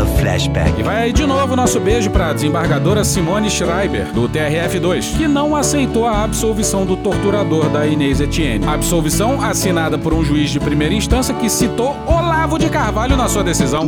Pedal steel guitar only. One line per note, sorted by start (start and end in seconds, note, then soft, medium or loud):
0.00 1.14 E4 medium
0.00 1.14 A4 medium
0.00 1.14 C#5 medium
1.15 1.40 E4 medium
1.15 2.14 B4 medium
1.15 1.37 C#5 medium
1.37 2.14 F#4 medium
1.37 2.15 D5 medium
2.15 2.40 F#4 medium
2.15 2.41 B4 medium
2.15 3.14 C#5 medium
2.40 3.13 E4 medium
2.40 3.14 A4 medium
3.15 3.40 E4 medium
3.15 7.10 A4 medium
3.15 3.37 C#5 medium
3.37 7.09 F#4 medium
3.37 7.10 D5 medium
7.12 7.37 F#4 medium
7.12 11.07 A4 medium
7.12 7.34 D5 medium
7.34 11.07 E4 medium
7.34 11.08 C#5 medium
11.11 11.36 E4 medium
11.11 13.09 A4 medium
11.11 11.33 C#5 medium
11.33 13.08 F#4 medium
11.33 13.09 D5 medium
13.10 13.35 F#4 medium
13.10 13.78 A4 medium
13.10 13.32 D5 medium
13.32 13.78 E4 medium
13.32 13.78 C#5 medium